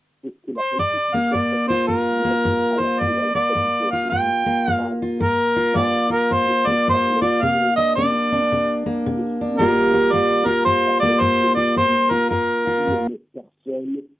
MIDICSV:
0, 0, Header, 1, 3, 480
1, 0, Start_track
1, 0, Key_signature, -2, "minor"
1, 0, Tempo, 552995
1, 686, Time_signature, 4, 2, 24, 8
1, 4523, Tempo, 546946
1, 11425, End_track
2, 0, Start_track
2, 0, Title_t, "Harmonica"
2, 0, Program_c, 0, 22
2, 505, Note_on_c, 0, 72, 67
2, 673, Note_off_c, 0, 72, 0
2, 687, Note_on_c, 0, 74, 83
2, 993, Note_on_c, 0, 77, 83
2, 1006, Note_off_c, 0, 74, 0
2, 1163, Note_on_c, 0, 74, 72
2, 1176, Note_off_c, 0, 77, 0
2, 1458, Note_off_c, 0, 74, 0
2, 1463, Note_on_c, 0, 72, 72
2, 1624, Note_off_c, 0, 72, 0
2, 1630, Note_on_c, 0, 70, 76
2, 2429, Note_on_c, 0, 72, 73
2, 2442, Note_off_c, 0, 70, 0
2, 2601, Note_on_c, 0, 74, 82
2, 2614, Note_off_c, 0, 72, 0
2, 2904, Note_off_c, 0, 74, 0
2, 2909, Note_on_c, 0, 74, 85
2, 3355, Note_off_c, 0, 74, 0
2, 3395, Note_on_c, 0, 77, 77
2, 3551, Note_off_c, 0, 77, 0
2, 3557, Note_on_c, 0, 79, 84
2, 4103, Note_off_c, 0, 79, 0
2, 4103, Note_on_c, 0, 77, 84
2, 4306, Note_off_c, 0, 77, 0
2, 4528, Note_on_c, 0, 70, 87
2, 5012, Note_on_c, 0, 74, 79
2, 5025, Note_off_c, 0, 70, 0
2, 5311, Note_off_c, 0, 74, 0
2, 5317, Note_on_c, 0, 70, 76
2, 5507, Note_on_c, 0, 72, 81
2, 5520, Note_off_c, 0, 70, 0
2, 5803, Note_on_c, 0, 74, 93
2, 5816, Note_off_c, 0, 72, 0
2, 5976, Note_off_c, 0, 74, 0
2, 6003, Note_on_c, 0, 72, 88
2, 6267, Note_off_c, 0, 72, 0
2, 6284, Note_on_c, 0, 74, 94
2, 6466, Note_on_c, 0, 77, 106
2, 6479, Note_off_c, 0, 74, 0
2, 6755, Note_off_c, 0, 77, 0
2, 6760, Note_on_c, 0, 75, 99
2, 6922, Note_off_c, 0, 75, 0
2, 6931, Note_on_c, 0, 74, 81
2, 7675, Note_off_c, 0, 74, 0
2, 8358, Note_on_c, 0, 70, 90
2, 8832, Note_on_c, 0, 74, 93
2, 8845, Note_off_c, 0, 70, 0
2, 9131, Note_on_c, 0, 70, 84
2, 9144, Note_off_c, 0, 74, 0
2, 9291, Note_off_c, 0, 70, 0
2, 9297, Note_on_c, 0, 72, 92
2, 9590, Note_off_c, 0, 72, 0
2, 9605, Note_on_c, 0, 74, 107
2, 9784, Note_on_c, 0, 72, 93
2, 9797, Note_off_c, 0, 74, 0
2, 10082, Note_off_c, 0, 72, 0
2, 10087, Note_on_c, 0, 74, 87
2, 10263, Note_off_c, 0, 74, 0
2, 10284, Note_on_c, 0, 72, 91
2, 10571, Note_on_c, 0, 70, 84
2, 10585, Note_off_c, 0, 72, 0
2, 10735, Note_off_c, 0, 70, 0
2, 10741, Note_on_c, 0, 70, 65
2, 11425, Note_off_c, 0, 70, 0
2, 11425, End_track
3, 0, Start_track
3, 0, Title_t, "Steel-string acoustic guitar"
3, 0, Program_c, 1, 25
3, 683, Note_on_c, 1, 43, 70
3, 990, Note_on_c, 1, 58, 50
3, 1130, Note_off_c, 1, 43, 0
3, 1164, Note_on_c, 1, 43, 58
3, 1476, Note_on_c, 1, 65, 59
3, 1611, Note_off_c, 1, 43, 0
3, 1635, Note_on_c, 1, 43, 65
3, 1946, Note_off_c, 1, 58, 0
3, 1949, Note_on_c, 1, 58, 56
3, 2087, Note_off_c, 1, 43, 0
3, 2126, Note_on_c, 1, 43, 71
3, 2426, Note_off_c, 1, 65, 0
3, 2430, Note_on_c, 1, 65, 45
3, 2572, Note_off_c, 1, 43, 0
3, 2614, Note_on_c, 1, 43, 76
3, 2640, Note_off_c, 1, 65, 0
3, 2897, Note_off_c, 1, 58, 0
3, 2907, Note_on_c, 1, 58, 51
3, 3056, Note_off_c, 1, 43, 0
3, 3083, Note_on_c, 1, 43, 53
3, 3410, Note_on_c, 1, 65, 52
3, 3529, Note_off_c, 1, 43, 0
3, 3576, Note_on_c, 1, 43, 66
3, 3862, Note_off_c, 1, 58, 0
3, 3872, Note_on_c, 1, 58, 55
3, 4015, Note_off_c, 1, 43, 0
3, 4061, Note_on_c, 1, 43, 73
3, 4348, Note_off_c, 1, 65, 0
3, 4359, Note_on_c, 1, 65, 47
3, 4496, Note_off_c, 1, 43, 0
3, 4509, Note_off_c, 1, 65, 0
3, 4517, Note_on_c, 1, 43, 79
3, 4832, Note_on_c, 1, 65, 55
3, 4967, Note_off_c, 1, 43, 0
3, 4990, Note_off_c, 1, 58, 0
3, 4995, Note_on_c, 1, 43, 63
3, 5000, Note_on_c, 1, 58, 54
3, 5291, Note_off_c, 1, 65, 0
3, 5302, Note_on_c, 1, 65, 56
3, 5446, Note_off_c, 1, 43, 0
3, 5486, Note_on_c, 1, 43, 76
3, 5801, Note_off_c, 1, 58, 0
3, 5804, Note_on_c, 1, 58, 60
3, 5932, Note_off_c, 1, 43, 0
3, 5986, Note_on_c, 1, 43, 73
3, 6267, Note_off_c, 1, 65, 0
3, 6285, Note_on_c, 1, 65, 55
3, 6422, Note_off_c, 1, 43, 0
3, 6435, Note_off_c, 1, 65, 0
3, 6468, Note_on_c, 1, 48, 77
3, 6774, Note_on_c, 1, 62, 59
3, 6903, Note_off_c, 1, 48, 0
3, 6945, Note_on_c, 1, 48, 57
3, 6948, Note_off_c, 1, 58, 0
3, 6952, Note_on_c, 1, 58, 47
3, 7251, Note_off_c, 1, 62, 0
3, 7254, Note_on_c, 1, 62, 58
3, 7381, Note_off_c, 1, 48, 0
3, 7428, Note_on_c, 1, 48, 70
3, 7722, Note_off_c, 1, 58, 0
3, 7726, Note_on_c, 1, 58, 59
3, 7862, Note_off_c, 1, 48, 0
3, 7904, Note_on_c, 1, 48, 74
3, 8205, Note_off_c, 1, 62, 0
3, 8209, Note_on_c, 1, 62, 46
3, 8340, Note_off_c, 1, 48, 0
3, 8366, Note_on_c, 1, 43, 83
3, 8375, Note_on_c, 1, 55, 66
3, 8378, Note_off_c, 1, 58, 0
3, 8382, Note_on_c, 1, 58, 62
3, 8385, Note_off_c, 1, 62, 0
3, 8388, Note_on_c, 1, 65, 66
3, 8669, Note_off_c, 1, 65, 0
3, 8672, Note_on_c, 1, 65, 60
3, 8811, Note_off_c, 1, 43, 0
3, 8838, Note_on_c, 1, 43, 59
3, 8841, Note_off_c, 1, 58, 0
3, 8845, Note_on_c, 1, 58, 56
3, 9128, Note_off_c, 1, 65, 0
3, 9132, Note_on_c, 1, 65, 62
3, 9287, Note_off_c, 1, 43, 0
3, 9305, Note_on_c, 1, 43, 76
3, 9623, Note_off_c, 1, 58, 0
3, 9626, Note_on_c, 1, 58, 60
3, 9760, Note_off_c, 1, 43, 0
3, 9788, Note_on_c, 1, 43, 76
3, 10091, Note_off_c, 1, 65, 0
3, 10102, Note_on_c, 1, 65, 54
3, 10241, Note_off_c, 1, 43, 0
3, 10262, Note_off_c, 1, 65, 0
3, 10274, Note_on_c, 1, 43, 78
3, 10577, Note_on_c, 1, 65, 57
3, 10603, Note_off_c, 1, 55, 0
3, 10724, Note_off_c, 1, 43, 0
3, 10751, Note_on_c, 1, 43, 65
3, 10756, Note_off_c, 1, 58, 0
3, 10759, Note_on_c, 1, 58, 56
3, 11059, Note_off_c, 1, 65, 0
3, 11069, Note_on_c, 1, 65, 62
3, 11203, Note_off_c, 1, 43, 0
3, 11247, Note_on_c, 1, 43, 67
3, 11425, Note_off_c, 1, 43, 0
3, 11425, Note_off_c, 1, 58, 0
3, 11425, Note_off_c, 1, 65, 0
3, 11425, End_track
0, 0, End_of_file